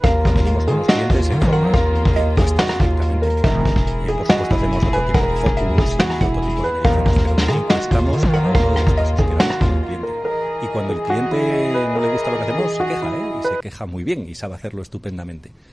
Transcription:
0.03 808-style bass D#2, string section D#3 A#3 F4, grand piano A#4, synth pluck F5, kick, closed hi-hat
0.25 808-style bass D#2, kick, closed hi-hat
0.36 kick
0.46 closed hi-hat
0.67 808-style bass D#3, grand piano G#4, closed hi-hat
0.88 grand piano F#4, synth pluck D#5, snare
1.10 808-style bass D#2, grand piano F4, kick, closed hi-hat
1.17 closed hi-hat
1.24 closed hi-hat
1.31 808-style bass D#3, closed hi-hat
1.42 808-style bass D#3, kick
1.52 grand piano A#4, synth pluck F#5, closed hi-hat
1.63 808-style bass F#3
1.73 808-style bass D#2, grand piano A#4, synth pluck F5, kick, closed hi-hat
1.95 closed hi-hat
2.06 808-style bass D#2, kick
2.16 synth pluck D#5, closed hi-hat
2.37 808-style bass D#2, grand piano G#4, kick, closed hi-hat
2.59 grand piano F#4, snare
2.70 cross-stick
2.80 808-style bass D#2, grand piano F4, kick, closed hi-hat
3.02 closed hi-hat
3.22 grand piano A#4, closed hi-hat
3.30 closed hi-hat
3.37 closed hi-hat
3.44 808-style bass E1, analog polysynth G#2 B2 D#3, string section E3 E4 G#4, grand piano A#4, synth pluck E5, kick, closed hi-hat
3.65 808-style bass E1, kick, closed hi-hat
3.76 kick
3.87 closed hi-hat
4.08 grand piano G#4, closed hi-hat
4.29 grand piano F#4, synth pluck D#5, snare
4.50 808-style bass E1, grand piano E4, kick, closed hi-hat
4.58 closed hi-hat
4.65 closed hi-hat
4.72 closed hi-hat
4.82 808-style bass E1, kick
4.93 grand piano B4, synth pluck G#5, closed hi-hat
5.14 808-style bass E1, grand piano A#4, synth pluck F#5, kick, closed hi-hat
5.36 closed hi-hat
5.46 808-style bass E1, kick
5.57 synth pluck E5, closed hi-hat
5.68 808-style bass E2
5.78 808-style bass E1, grand piano G#4, kick, open hi-hat
5.99 grand piano F#4, snare, hi-hat pedal
6.10 cross-stick
6.21 808-style bass E1, grand piano E4, synth pluck F#5, kick, closed hi-hat
6.42 closed hi-hat
6.49 closed hi-hat
6.56 closed hi-hat
6.63 grand piano B4, closed hi-hat
6.84 808-style bass D#2, analog polysynth F2 A#2 D#3, string section D#3 A#3 F4, grand piano A#4, synth pluck F5, kick, closed hi-hat
7.06 808-style bass D#2, kick, closed hi-hat
7.16 kick
7.27 closed hi-hat
7.38 snare
7.48 808-style bass D#3, grand piano G#4, cross-stick, closed hi-hat
7.69 grand piano F#4, synth pluck D#5, snare
7.91 808-style bass D#2, grand piano F4, kick, closed hi-hat
7.98 closed hi-hat
8.05 closed hi-hat
8.12 808-style bass D#3, closed hi-hat
8.23 808-style bass D#3, kick
8.33 grand piano A#4, synth pluck F#5, closed hi-hat
8.44 808-style bass F#3
8.54 808-style bass D#2, grand piano A#4, synth pluck F5, kick, closed hi-hat
8.76 cross-stick, closed hi-hat
8.87 808-style bass D#2, kick
8.97 synth pluck D#5, closed hi-hat
9.18 808-style bass D#2, grand piano G#4, kick, open hi-hat
9.40 grand piano F#4, snare, hi-hat pedal
9.50 cross-stick
9.61 808-style bass D#2, grand piano F4, kick, closed hi-hat
10.03 grand piano A#4
10.25 string section E3 G#4 D#5, grand piano A#4
10.89 grand piano G#4
11.10 grand piano F#4
11.31 grand piano E4
11.74 grand piano B4
11.95 grand piano A#4
12.59 grand piano G#4
12.80 grand piano F#4
13.02 grand piano E4
13.44 grand piano B4

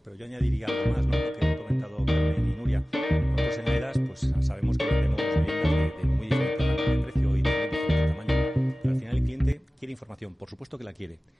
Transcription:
0.41 fingered electric bass C2
0.68 clean electric guitar D#4 A#4 D5
0.85 fingered electric bass A#1
0.97 fingered electric bass C2
1.13 clean electric guitar D#4 A#4 D5
1.42 fingered electric bass D#2, clean electric guitar D#4 A#4 D#5
1.53 muted fingered electric bass stroke
1.70 fingered electric bass C3
1.98 fingered electric bass C2
2.08 fingered electric bass D#2, clean electric guitar D#4 A#4 D5
2.37 fingered electric bass A#1
2.65 fingered electric bass C2
2.94 clean electric guitar D#4 A#4 D5
3.11 fingered electric bass D#2
3.22 fingered electric bass C2
3.38 clean electric guitar D#4 A#4 D5
3.66 fingered electric bass C2, clean electric guitar D#4 A#4 D5
3.95 fingered electric bass C3
4.22 fingered electric bass C2
4.35 fingered electric bass C2
4.63 fingered electric bass B1
4.80 clean electric guitar D#4 A#4 D5
4.91 fingered electric bass C2
5.18 clean electric guitar D#4 A#4 D5
5.36 fingered electric bass D#2
5.47 clean electric guitar D#4 A#4 D#5, muted fingered electric bass stroke
5.64 fingered electric bass D#2, clean electric guitar D#4 A#4 D5
6.03 fingered electric bass C2
6.31 fingered electric bass C3, clean electric guitar D#4 A#4 D5
6.59 fingered electric bass C2, clean electric guitar D#4 A#4 D#5
6.78 clean electric guitar D#4 A#4 D5
6.87 fingered electric bass B1
7.15 fingered electric bass C2
7.45 clean electric guitar D#4 A#4 D5
7.72 clean electric guitar D#4 A#4 D#5, muted fingered electric bass stroke
7.89 fingered electric bass D#2, clean electric guitar D#4 A#4 D5
8.28 fingered electric bass C2, clean electric guitar D#4 A#4 D5
8.56 fingered electric bass C3
8.84 fingered electric bass C3
9.12 fingered electric bass B1
9.40 fingered electric bass C2

